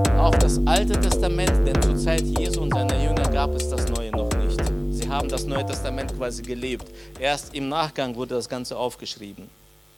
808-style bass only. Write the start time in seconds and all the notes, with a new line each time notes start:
Already playing: G2
0.41 G1
1.11 G1
1.47 G1
1.82 G1
2.36 G1
2.71 G2
3.25 D2
4.13 A#1
4.31 G1
4.66 G1
5.20 G1
5.55 G2
6.09 G1
6.80 G1
7.16 G1
7.51 G1
8.04 G1
8.40 G2
8.93 F1
9.42 E1
9.64 G1